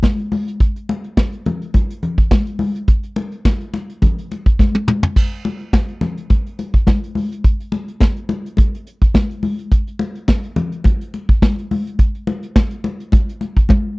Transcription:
0.03 kick, snare, high conga
0.19 closed hi-hat
0.32 open hi-hat, high conga
0.48 closed hi-hat
0.60 kick, closed hi-hat
0.76 closed hi-hat
0.89 closed hi-hat, muted conga
1.04 closed hi-hat
1.17 kick, snare, high conga
1.32 closed hi-hat
1.45 closed hi-hat, muted conga, low conga
1.62 closed hi-hat
1.74 kick, closed hi-hat, muted conga
1.90 closed hi-hat
2.02 closed hi-hat, low conga
2.18 kick, closed hi-hat
2.31 kick, snare, high conga
2.47 closed hi-hat
2.59 open hi-hat, high conga
2.75 closed hi-hat
2.87 kick, closed hi-hat
3.03 closed hi-hat
3.16 closed hi-hat, muted conga
3.32 closed hi-hat
3.45 kick, snare, high conga
3.60 closed hi-hat
3.73 snare, closed hi-hat, muted conga
3.90 closed hi-hat
4.02 kick, closed hi-hat, muted conga, low conga
4.18 closed hi-hat
4.31 closed hi-hat, muted conga
4.46 kick, closed hi-hat
4.59 kick, snare, high conga
4.75 high tom
4.88 mid tom, high conga
5.03 floor tom
5.16 kick, crash
5.32 closed hi-hat
5.45 closed hi-hat, muted conga
5.60 closed hi-hat
5.73 kick, snare, high conga
5.88 closed hi-hat
6.01 snare, closed hi-hat, muted conga, low conga
6.17 closed hi-hat
6.30 kick, closed hi-hat, muted conga
6.46 closed hi-hat
6.58 closed hi-hat, muted conga
6.74 kick, closed hi-hat
6.87 kick, snare, high conga
7.04 closed hi-hat
7.15 open hi-hat, high conga
7.32 closed hi-hat
7.44 kick, closed hi-hat
7.60 closed hi-hat
7.72 closed hi-hat, muted conga
7.88 closed hi-hat
8.00 kick, snare, high conga
8.16 closed hi-hat
8.29 closed hi-hat, muted conga
8.46 closed hi-hat
8.57 kick, closed hi-hat, muted conga
8.75 closed hi-hat
8.87 closed hi-hat
9.02 kick, closed hi-hat
9.14 kick, snare, high conga
9.30 closed hi-hat
9.43 open hi-hat, high conga
9.59 closed hi-hat
9.71 kick, closed hi-hat
9.87 closed hi-hat
9.99 closed hi-hat, muted conga
10.15 closed hi-hat
10.28 kick, snare, high conga
10.43 closed hi-hat
10.56 closed hi-hat, muted conga, low conga
10.72 closed hi-hat
10.84 kick, closed hi-hat, muted conga
11.01 closed hi-hat
11.14 closed hi-hat, muted conga
11.29 kick, closed hi-hat
11.42 kick, snare, high conga
11.59 closed hi-hat
11.71 open hi-hat, high conga
11.87 closed hi-hat
11.99 kick, closed hi-hat
12.15 closed hi-hat
12.27 closed hi-hat, muted conga
12.43 closed hi-hat
12.56 kick, snare, high conga
12.71 closed hi-hat
12.84 closed hi-hat, muted conga
13.00 closed hi-hat
13.12 kick, closed hi-hat, muted conga
13.29 closed hi-hat
13.41 closed hi-hat, muted conga
13.57 kick, closed hi-hat
13.69 kick, high tom, high conga

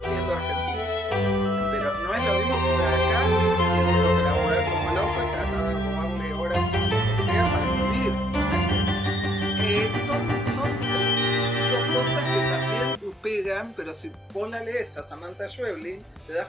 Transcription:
0.03 E2 G4 B4 E5
0.39 G5
0.67 F#5
0.75 A4 E5
1.10 G2 G4 B4
1.45 E5
1.81 D5
2.16 E2 C5 G5
2.52 G4 C5 A#5
2.79 A5
2.88 C5 G5
3.23 F2 A4 C5 A5
3.59 F4 C5 C6
3.87 A#5
3.94 A4 C5
4.30 D2 A#4 F5
4.66 F4 A5
4.95 G5
5.03 A#4 F5
5.14 E5
5.32 D5
5.40 C2 G4 E5
6.17 C6
6.54 F2 F4 F6
6.72 G2 G4 G6
6.91 A2 A4 A6
7.18 G2 G4 G6
7.26 F2 F4 F6
7.45 D2 D4 D6
7.63 C2 C4 C6
8.33 D2 D4 D6
8.51 F2 F4 F6
8.68 G2 D4 G4 G6
8.86 G2 D4 G4 A6
9.04 G2 D4 G4 A#6
9.22 G2 D4 G4
9.32 A6
9.39 G2 D4 G4 G6
9.58 G2 D4 G4
9.75 A#2 D4 G4 D6
9.93 A#2 D4 G4
10.11 A#2 D4 G4
10.28 A#2 D4 G4
10.46 A#2 D4 G4
10.63 A#2 D4 G4
10.81 A#2 D4 G4 G6
11.17 D4 G4 A#6
11.45 A6
11.53 D4 G4 G6
11.88 C3 E4 G4 G6
12.06 A6
12.24 E4 G4 A#6
12.52 A6
12.60 E4 G4 G6

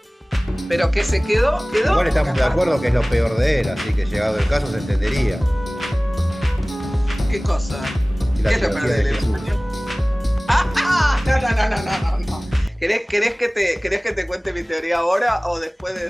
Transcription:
0.32 F#1 F#3, kick, clap, tambourine
0.48 low conga
0.58 C#4, tambourine
0.72 A3, tambourine, high conga
0.83 kick, tambourine
0.98 F#3, clap
1.08 C#2 A4, tambourine, high conga
1.23 A3, tambourine
1.34 F#1 B4, kick, tambourine
1.59 F#4, tambourine
1.75 clap, tambourine
1.85 E3 C#5, kick, tambourine
2.00 F#3
2.10 A1 F#3, tambourine
2.25 tambourine
2.36 F#1 F#3 B4, kick, clap, tambourine
2.51 low conga
2.61 C#4 A4, tambourine
2.76 A3, tambourine, high conga
2.86 kick, tambourine
3.02 F#3, clap
3.12 C#2, tambourine, high conga
3.26 A3, tambourine
3.38 kick, tambourine
3.63 F#4, tambourine, high conga
3.78 clap, tambourine, high conga
3.89 E3, kick, tambourine
4.04 F#3
4.14 F#3, tambourine, low conga
4.28 tambourine
4.39 C#2 F#3, kick, clap, tambourine
4.54 low conga
4.65 C#4, tambourine
4.80 G#3, tambourine, high conga
4.90 kick, tambourine
5.05 F#3, clap
5.16 G#1 G#4, tambourine, high conga
5.31 G#3, tambourine
5.41 C#2 B4, kick, tambourine
5.66 F#4, tambourine
5.82 clap, tambourine
5.92 E3 C#5, kick
6.07 F#3
6.17 E2 F#3, tambourine
6.32 tambourine
6.43 C#2 F#3 B4, kick, clap, tambourine
6.58 low conga
6.68 C#4 G#4, tambourine
6.83 G#3, tambourine, high conga
6.94 kick, tambourine
7.08 F#3, clap
7.18 G#1, tambourine, high conga
7.34 G#3, tambourine
7.45 kick, tambourine
7.70 F#4, tambourine, high conga
7.84 clap, tambourine, high conga
7.95 E3, kick, tambourine
8.10 F#3
8.20 B1 F#3, tambourine, low conga
8.36 G#1, tambourine
8.46 F#1 F#3, kick, clap, tambourine
8.62 low conga
8.71 C#4, tambourine
8.86 A3, tambourine, high conga
8.96 kick, tambourine
9.12 F#3, clap
9.22 C#2 A4, mid tom, tambourine, high conga
9.37 A3, tambourine
9.47 F#1 F#3 B4, kick, mid tom, tambourine
9.73 F#4, tambourine
9.88 clap, tambourine
9.98 E3 C#5, kick, tambourine
10.14 F#3
10.24 A1, tambourine
10.40 tambourine
10.48 F#1 F#3 B4, kick, clap, tambourine
10.65 low conga
10.74 C#4 A4, tambourine
10.89 A3, tambourine, high conga
11.00 kick, tambourine
11.15 F#3, clap
11.25 C#2, mid tom, tambourine, high conga
11.40 A3, tambourine
11.51 F#3, kick, tambourine
11.76 F#4, tambourine, high conga
11.91 clap, tambourine, high conga
12.02 E3, kick, tambourine
12.17 F#3
12.28 tambourine, low conga
12.42 tambourine
12.53 C#2 F#3, kick, clap, tambourine

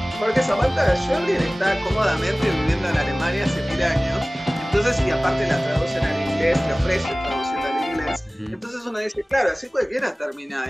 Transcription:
Already playing: F3 A3 C4 F5
0.11 F3 A3 F5, closed hi-hat
0.36 F3 A3 C4, snare, closed hi-hat, tambourine
0.62 F2 F3 A3 C4 G5, kick, closed hi-hat
0.88 F3 A3, kick, closed hi-hat
1.13 F3 A3, closed hi-hat
1.17 C5
1.39 F3 A3 C5, snare, closed hi-hat, tambourine
1.65 F3 A3 A4, closed hi-hat
1.90 C2 F3 A3 C4, kick, closed hi-hat
2.15 F3 A3, closed hi-hat
2.40 F3 A3 C4, snare, closed hi-hat, tambourine
2.66 G2 F3 A3 C4, kick, closed hi-hat
2.91 C2 C3 E3 C4 D4 C5, kick, closed hi-hat
3.17 E3 G3 C4, closed hi-hat
3.44 E3 C4 D5, snare, closed hi-hat, tambourine
3.69 E3 G3 C4 E5, closed hi-hat
3.95 C2 E3 C4 D4, kick, closed hi-hat
4.21 E3 G3 C4 F5, closed hi-hat
4.35 snare
4.47 E3 C4 D4 F5, snare, closed hi-hat, tambourine
4.72 C2 E3 C4 D4 E5, kick, closed hi-hat
4.97 C3 E3 C4 E5, kick, closed hi-hat
5.23 E3 G3 C4, closed hi-hat
5.50 E3 C4, snare, closed hi-hat, tambourine
5.76 E3 G3 C4, kick, closed hi-hat
6.01 G2 E3 C4 D4, kick, closed hi-hat
6.27 E3 G3 C4, closed hi-hat
6.52 D2 E3 C4 D4, snare, closed hi-hat, tambourine
6.78 E2 E3 C4 D4, kick, closed hi-hat
7.04 C4 F4 A4 C5 A5 C6
7.08 F5
7.25 F5
7.31 C4 F4 A4 G5
7.56 C4 F4 A4
7.81 C4 F4 A4 F5
8.07 C4 F4 A4 F5

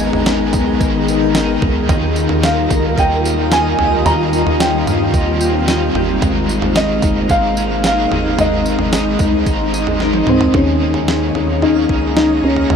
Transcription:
Already playing: G#1 G#2 D#3 G#3 B3 D#4 G#4 A#4 D#5 G5
0.00 B3, tambourine
0.13 G#1, floor tom
0.26 G#3 B3 D#4 D#5, snare, tambourine
0.30 D#4 A#4
0.53 B1 B3, kick, floor tom, tambourine
0.80 G#1 G#3 B3 D#4 A#4, kick, tambourine
0.85 A#4
1.08 D#4, tambourine
1.33 G#3 B3 A#4, snare, tambourine
1.37 D#4 A#4
1.62 C#2 D#4, kick, floor tom
1.88 D#2 D#3 G3 A#3 D#4 F4 A#4 D#5, kick, floor tom, tambourine
1.92 F4
2.16 D#4, tambourine
2.29 D#2, floor tom
2.42 G3 A#3 D#4 G4 F5, snare, tambourine
2.48 F4
2.70 C#2 D#4, kick, floor tom, tambourine
2.96 D#2 G3 A#3 D#5 G5, kick, tambourine
3.00 D#4 F4
3.25 G4, tambourine
3.50 G3 A#3 D#5 G#5, snare, tambourine
3.55 D#4 F4
3.79 C#2 G4, floor tom
4.05 D#2 D#3 G3 A#3 C4 D#4 D#5 A#5, floor tom, tambourine
4.09 F4
4.33 D#4, tambourine
4.46 D#2, floor tom
4.58 G3 A#3 G4 G5, snare, tambourine
4.63 D#4 F4
4.87 G2 D#4, floor tom, tambourine
5.12 D#2 G3 A#3 D#5, kick, tambourine
5.16 D#4 F4
5.41 G4, tambourine
5.66 G3 A#3 D#4 D#5, snare, tambourine
5.72 F4
5.94 G1 G4, floor tom
6.21 G#1 C3 G#3 A#3 C4 D#4 C5 F5, kick, floor tom, tambourine
6.25 A#4
6.48 D#4, tambourine
6.62 G#1, floor tom
6.74 G#3 C4 G#4 D#5, snare, tambourine
6.78 D#4 A#4
7.02 G1 D#4, kick, floor tom, tambourine
7.28 G#1 G#3 C4 C5 F5, kick, tambourine
7.32 D#4 A#4
7.57 G#4, tambourine
7.83 G#3 C4 C5 F5, snare, tambourine
7.87 D#4 A#4
8.11 G1 G#4, floor tom
8.37 G#1 G#3 C4 D#4 C5 D#5, floor tom, tambourine
8.41 A#4
8.65 D#4, tambourine
8.79 G#1, floor tom
8.90 G#3 C4 D#4 G#4 D#5, snare, tambourine
8.96 A#4
9.19 C2 D#4, kick, floor tom, tambourine
9.45 G#1 G#3 C4 C5, kick, tambourine
9.50 D#4 A#4
9.74 G#4, tambourine
9.87 floor tom
9.99 G#3 C4 A#4, snare
10.03 D#4 A#4
10.13 C5, high tom
10.27 C#2 C4 G#4, mid tom
10.41 floor tom
10.52 D#2 D#3 A#3 C#4 G#4 C#5 D#5 A#5, kick, floor tom
10.58 C#4 G#4
10.82 A#3
10.94 floor tom
11.08 G#4 F5, snare
11.35 D#2 C#4, floor tom
11.61 D#3 A#3 C#4 D#4, floor tom
11.66 G#4
11.89 C#2 G#4, kick
12.16 C#4 D#4, snare
12.43 C#2 A#3 C#4 G#4
12.48 A#3
12.56 floor tom
12.68 D#2 D#3 A#3 C#5, floor tom

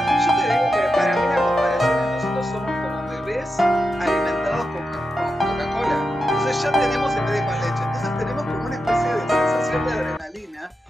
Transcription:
Already playing: A#2 F3 D5 F5 G5 G#5
0.08 D4 G#5
0.29 G5
0.50 F5
0.73 D#5
0.94 F3 D5
1.16 A#4
1.37 F4 C5
1.57 D5
1.80 C3 A#4 D#5
2.23 G3
2.68 D#4
3.59 G3 F4 F5
4.05 D#4 G4 A#4 D#5
4.52 D#2
4.96 A#2
5.17 F4 F5
5.40 G3 G4 G5
5.84 D3 A#4 A#5
6.21 G#5
6.28 A#2 G4 G5
6.74 D3 G4 D5 G5
7.17 A#1
7.60 A#2
8.03 G3
8.47 D#3
8.87 A#2 F4 F5
9.29 D#4 F#4 A#4 D#5
9.73 D#2

